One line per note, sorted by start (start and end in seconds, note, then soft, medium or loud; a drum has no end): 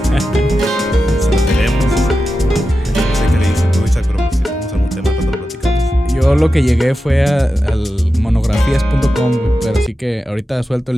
0.00 0.17 A#1 medium
0.00 1.47 C#3 medium
0.00 0.58 G#3 medium
0.00 1.47 G#3 medium
0.00 0.59 C#4 medium
0.00 0.60 D#4 medium
0.00 1.49 D#4 medium
0.00 0.60 F4 medium
0.00 0.61 C5 medium
0.00 1.47 C5 medium
0.04 high conga medium
0.04 shaker medium
0.20 open hi-hat medium
0.20 low conga medium
0.20 shaker soft
0.33 0.93 G#4 loud
0.33 kick loud
0.33 low conga medium
0.33 shaker soft
0.50 0.60 G#1 medium
0.50 open hi-hat soft
0.50 high conga medium
0.50 low conga medium
0.59 1.46 G#3 medium
0.59 1.47 C#4 medium
0.59 1.48 D#4 medium
0.59 cross-stick medium
0.59 shaker medium
0.65 1.49 F4 medium
0.65 1.50 C5 loud
0.79 open hi-hat medium
0.79 shaker soft
0.92 1.16 A#1 medium
0.92 1.32 A#4 loud
0.92 kick medium
0.92 shaker soft
1.08 open hi-hat soft
1.08 low conga medium
1.21 1.46 A#1 medium
1.21 shaker medium
1.32 1.92 G4 loud
1.38 open hi-hat medium
1.38 shaker soft
1.47 1.92 G#1 medium
1.47 2.65 G3 medium
1.47 2.67 G3 medium
1.47 2.66 A#3 medium
1.47 2.67 C4 medium
1.47 2.67 F4 medium
1.47 kick loud
1.51 2.68 C3 medium
1.51 2.68 A#3 medium
1.51 2.68 D#4 medium
1.51 2.69 F4 loud
1.51 shaker soft
1.67 open hi-hat soft
1.80 low conga medium
1.80 shaker medium
1.91 2.11 F4 medium
1.97 2.07 G#1 medium
1.97 open hi-hat medium
1.97 high conga medium
1.97 shaker soft
2.10 2.50 G4 medium
2.10 kick loud
2.10 cross-stick medium
2.10 shaker soft
2.26 open hi-hat soft
2.39 2.52 G#1 medium
2.39 high conga medium
2.39 shaker medium
2.50 2.55 G#4 loud
2.56 open hi-hat medium
2.56 low conga medium
2.56 shaker soft
2.69 3.85 D#3 medium
2.69 3.85 A3 medium
2.69 3.85 G4 medium
2.69 3.58 A4 medium
2.69 kick loud
2.69 shaker soft
2.85 3.29 F1 medium
2.85 open hi-hat soft
2.95 3.82 G3 medium
2.95 3.82 A3 medium
2.95 3.83 C4 medium
2.95 cross-stick medium
2.95 shaker medium
3.00 3.84 D#4 medium
3.00 3.85 F4 loud
3.15 open hi-hat medium
3.15 shaker soft
3.27 3.52 F2 loud
3.27 kick loud
3.27 low conga medium
3.27 shaker soft
3.44 open hi-hat soft
3.44 high conga medium
3.57 3.81 F2 loud
3.57 high conga medium
3.57 shaker medium
3.73 open hi-hat medium
3.73 low conga medium
3.73 shaker soft
3.86 4.27 A#1 medium
3.86 kick loud
3.86 shaker medium
4.03 shaker soft
4.18 4.26 F4 medium
4.32 4.43 A#1 medium
4.32 high conga medium
4.32 shaker medium
4.45 5.07 D#4 medium
4.45 cross-stick medium
4.45 shaker medium
4.62 shaker soft
4.74 4.88 A#1 medium
4.74 kick medium
4.74 high conga medium
4.91 low conga medium
4.91 shaker medium
5.04 5.65 G4 loud
5.04 kick loud
5.04 shaker soft
5.20 5.31 G#1 medium
5.20 high conga medium
5.20 low conga medium
5.20 shaker soft
5.33 cross-stick medium
5.50 shaker medium
5.63 5.87 A#1 medium
5.63 6.19 F4 medium
5.63 shaker medium
5.79 shaker soft
5.92 6.16 A#1 medium
5.92 kick loud
6.09 shaker medium
6.21 6.62 D#2 medium
6.21 8.25 C#4 medium
6.21 kick loud
6.21 shaker medium
6.38 shaker soft
6.67 6.78 D#2 medium
6.67 shaker medium
6.80 cross-stick medium
6.80 shaker medium
6.97 shaker soft
7.10 7.23 D#2 medium
7.10 high conga medium
7.27 low conga medium
7.27 shaker medium
7.39 kick loud
7.39 shaker medium
7.55 7.66 C#2 medium
7.55 shaker soft
7.68 kick loud
7.68 cross-stick medium
7.85 shaker medium
7.98 8.22 D#2 medium
7.98 shaker medium
8.14 high conga medium
8.14 shaker soft
8.27 8.51 A#1 medium
8.27 kick medium
8.44 shaker medium
8.53 8.97 A#1 medium
8.53 9.86 G#3 medium
8.53 9.86 C#4 medium
8.53 9.86 D#4 medium
8.53 kick loud
8.57 9.86 C5 medium
8.57 shaker medium
8.74 shaker soft
9.02 9.13 A#1 medium
9.02 high conga medium
9.02 shaker medium
9.16 9.75 A#4 medium
9.16 cross-stick medium
9.16 shaker medium
9.33 shaker soft
9.45 9.58 A#1 medium
9.45 kick medium
9.45 high conga medium
9.62 low conga medium
9.62 shaker medium
9.74 9.83 G#4 loud
9.74 kick loud
9.74 shaker medium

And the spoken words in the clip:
eh, se las debemos, este, bueno, ahí no sé qué leíste tú, Isaac, pero pues, si tenemos algún tema al rato lo platicamos. Yo lo que llegué fue a- al monografías.com, güey, pero así que ahorita suelto el